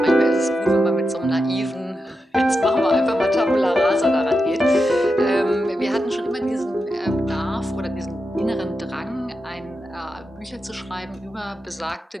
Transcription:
0.06 C4 E4 G4 B4
0.65 G3 E4 G4 C5
1.22 C3
2.34 C4 G5
2.49 A#4
2.63 G4 E5
2.77 E4 D5
2.91 C4 E5
3.06 A#4
3.20 G4 D5
3.34 E4
3.47 C4 C5
3.63 A#4
3.76 G4 D5
3.90 E4
4.04 C4 E5
4.18 A#4
4.31 G4 E5
4.46 E4
4.60 C4 D5
4.74 G#4 C5
4.90 F4 B4
5.04 G#4
5.18 C4 G#4
5.34 F4
5.49 G#4
5.63 F4
5.79 C4
5.94 G#4
6.10 F4
6.26 G#4
6.42 C4
6.58 F4
6.74 G#4
6.90 F4
7.06 C2 G2 E4
8.35 E4 G4
8.39 C5

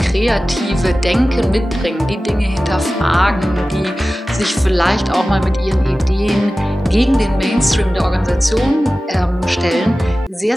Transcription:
0.00 F1 A3 C4 F4, kick, closed hi-hat
0.28 F1, closed hi-hat, cowbell
0.43 F1
0.57 snare, closed hi-hat
0.71 F1, mid tom
0.85 F1, kick, closed hi-hat
1.14 F1, kick, closed hi-hat
1.28 F2
1.43 F1, kick, closed hi-hat
1.71 F1, snare, closed hi-hat
2.00 C2, closed hi-hat, cowbell
2.28 D2 D4 E4 F4 D5, kick, closed hi-hat
2.57 D2, closed hi-hat, cowbell
2.71 D2
2.85 snare, closed hi-hat
3.00 D2, mid tom
3.14 D2, kick, closed hi-hat
3.28 mid tom
3.43 D2, kick, clap, closed hi-hat
3.57 D3, clap
3.71 D2, closed hi-hat
3.86 clap
4.00 D2, clap, closed hi-hat
4.28 A#1, clap, closed hi-hat
4.43 clap
4.57 C2 G4 C5, kick, closed hi-hat
4.85 C2, closed hi-hat, cowbell
5.00 C2
5.14 snare, closed hi-hat
5.28 C2, mid tom
5.43 C2, kick, closed hi-hat
5.71 C2, kick, closed hi-hat
5.85 C3
6.00 C2, kick, closed hi-hat
6.28 C2, snare, closed hi-hat
6.57 G1 A#4, closed hi-hat, cowbell
6.86 kick, closed hi-hat
7.14 G1, closed hi-hat, cowbell
7.28 G1
7.43 snare, closed hi-hat
7.57 G1, mid tom
7.71 G1, kick, closed hi-hat
8.00 G1, kick, closed hi-hat
8.14 G2
8.28 G1, kick, closed hi-hat
8.57 G1, snare, closed hi-hat
8.86 G1, closed hi-hat, cowbell
9.14 F2 C4 F4 A4, kick, closed hi-hat
9.43 F2, closed hi-hat, cowbell
9.57 F2
9.71 snare, closed hi-hat
9.86 F2, mid tom
10.00 F2, kick, closed hi-hat

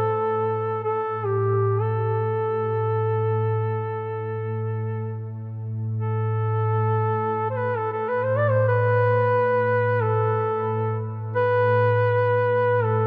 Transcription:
Already playing: A2 A4
0.84 A4
1.26 G4
1.82 A4
2.87 A2
5.97 A4
7.50 C5
7.56 B4
7.77 A4
7.93 A4
8.09 B4
8.23 C5
8.37 D5
8.50 C5
8.68 B4
10.02 A4
11.35 B4
12.84 A4

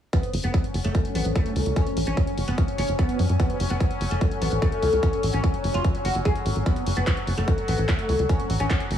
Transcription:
0.13 F#3 B3 C#4, kick, closed hi-hat
0.23 closed hi-hat
0.34 F#1, open hi-hat
0.44 F#1 B3, closed hi-hat
0.54 kick, closed hi-hat
0.64 closed hi-hat
0.74 F#1, open hi-hat
0.84 F#1 A3, closed hi-hat
0.95 kick, closed hi-hat
1.05 closed hi-hat
1.15 A1 B3, open hi-hat
1.25 A1, closed hi-hat
1.35 A3, kick, closed hi-hat
1.46 closed hi-hat
1.56 C#2, open hi-hat
1.66 C#2, closed hi-hat
1.76 C#4, kick, closed hi-hat
1.87 closed hi-hat
1.97 A1, open hi-hat
2.07 A1 C#4, closed hi-hat
2.17 kick, closed hi-hat
2.27 closed hi-hat
2.38 F#1, open hi-hat
2.48 F#1 B3, closed hi-hat
2.58 kick, closed hi-hat
2.68 closed hi-hat
2.78 F#1 C#4, open hi-hat
2.89 F#1, closed hi-hat
2.99 B3, kick, closed hi-hat
3.09 closed hi-hat
3.19 F#2, open hi-hat
3.29 F#2, closed hi-hat
3.40 B3, kick, closed hi-hat
3.50 closed hi-hat
3.60 F#1, open hi-hat
3.70 F#1 B3, closed hi-hat
3.80 kick, closed hi-hat
3.91 closed hi-hat
4.01 F#1, open hi-hat
4.11 F#1 A3, closed hi-hat
4.21 kick, closed hi-hat
4.31 closed hi-hat
4.42 A1 B3, open hi-hat
4.52 A1, closed hi-hat
4.62 A3, kick, closed hi-hat
4.72 closed hi-hat
4.82 C#2, open hi-hat
4.93 C#2, closed hi-hat
5.03 C#4, kick, closed hi-hat
5.13 closed hi-hat
5.23 A1, open hi-hat
5.33 A1 C#4, closed hi-hat
5.44 kick, closed hi-hat
5.54 closed hi-hat
5.64 F#1, open hi-hat
5.74 F#1 F4, closed hi-hat
5.84 kick, closed hi-hat
5.95 closed hi-hat
6.05 F#1 F#4, open hi-hat
6.15 F#1, closed hi-hat
6.25 G#4, kick, closed hi-hat
6.36 closed hi-hat
6.46 G#1, open hi-hat
6.56 G#1, closed hi-hat
6.66 B3 F#4, kick, closed hi-hat
6.76 closed hi-hat
6.87 F#1, open hi-hat
6.97 F#1 B3, closed hi-hat
7.07 kick, clap, closed hi-hat
7.17 closed hi-hat
7.27 F#1, open hi-hat
7.38 F#1 A3, closed hi-hat
7.48 kick, closed hi-hat
7.58 closed hi-hat
7.68 A1 B3, open hi-hat
7.78 A1, closed hi-hat
7.89 A3, kick, clap, closed hi-hat
7.99 closed hi-hat
8.09 C#2, open hi-hat
8.19 C#2, closed hi-hat
8.29 C#4, kick, closed hi-hat
8.40 closed hi-hat
8.50 A1, open hi-hat
8.60 A1 C#4, closed hi-hat
8.70 kick, clap, closed hi-hat
8.80 closed hi-hat
8.91 F#1, open hi-hat

